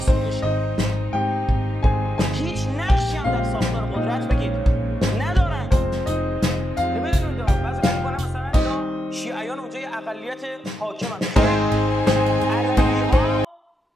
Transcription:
0.07 G#1 D#3 G#3 C4 D#4 C5, kick
0.42 G#1 D#4 D#5
0.78 G#1, snare
1.13 G#2 G4 G5
1.49 G#1, kick
1.82 G#1 D#3 G#3 C4 G#4 G#5, kick
2.18 G1 G#4 G#5, snare
2.55 G#1
2.88 A#1 C#3 A#3 G4 G5, kick
3.09 snare
3.24 A#1 C#3 G#3 C4 F4 F5
3.61 A#1, snare
3.94 A#2 D#4 D#5
4.29 A#1 C#4 C#5, kick
4.66 A#1, kick
5.01 G#1 C#3 G#3 C5, snare
5.37 G1, kick
5.71 F1 F3 G#3 C4 C5, kick, closed hi-hat
5.91 snare
6.06 F1 D#4 D#5, closed hi-hat
6.42 F1, snare, closed hi-hat
6.77 F2 F4 F5, closed hi-hat
7.13 F1, kick, closed hi-hat
7.47 F1 G4 G5, kick, closed hi-hat
7.82 F1 F4 F5, snare, closed hi-hat
8.18 F1, closed hi-hat
8.53 D#3 G3 C4 D#4 D#5, kick, crash
10.66 snare
11.01 snare
11.21 snare
11.36 G#1 G#2 D#3 G#3 C4 D#4 G#4 A#4 G#5, kick, crash
11.43 C5
11.71 G#1 G#3 C4 D#4 G#4, ride
12.07 G#1 G#2 D#3 G#3 C4 D#4 G#4 C5, snare, ride
12.26 ride
12.41 G#2 G#3 C4 D#4 G#4, ride
12.77 G#1 G#3 C4 D#4 G#4 C5, kick, ride
13.12 G#1 G#3 C4 D#4 G#4 C5 G5, kick, ride

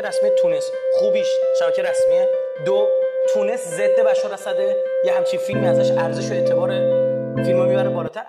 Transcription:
Already playing: B4 D5
0.04 C5
0.27 B4
0.50 D5
0.73 C5
0.96 D5
1.19 C5
1.42 E5
1.88 C5
2.10 B4
2.33 D5
2.55 C5
2.79 D5
3.02 C5
3.25 B4
3.71 C5
3.93 B4
4.17 D5
4.39 C5
4.61 D5
4.85 C5
5.09 E5
5.52 C3 A3 E4 C5
5.77 B4
5.99 D5
6.22 C5
6.45 D5
6.68 C5
6.91 B4
7.36 C3 A3 E4 C5
7.60 B4
7.83 D5

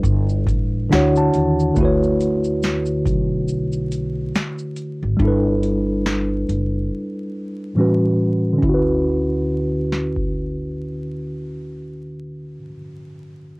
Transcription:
Already playing: G3 D4 E4 A4 B4
0.03 G1, kick, shaker
0.29 shaker
0.47 A1, kick, closed hi-hat, shaker
0.90 D2 D3 D4 E4 F#4 F#5, snare, shaker
0.95 C#5
1.16 A5, shaker
1.34 D#2, closed hi-hat, shaker
1.60 shaker
1.74 D2 D3 A3, kick, shaker
1.78 E4 F#4
1.83 B4 C#5
2.03 shaker
2.20 closed hi-hat, shaker
2.44 shaker
2.63 snare, shaker
2.86 shaker
3.06 B1, kick, closed hi-hat, shaker
3.48 shaker
3.73 shaker
3.92 closed hi-hat, shaker
4.35 snare, shaker
4.59 shaker
4.76 closed hi-hat, shaker
5.03 G#1
5.17 G1 G3 D4, kick
5.22 E4 A4
5.28 B4
5.63 closed hi-hat
6.06 snare
6.49 F#1, closed hi-hat
7.75 A2 E3 G3 C#4
7.80 F#4 B4
8.53 D3
8.58 C#4
8.63 D2 E4, kick
8.69 F#4
8.74 B4
9.92 snare
10.16 kick

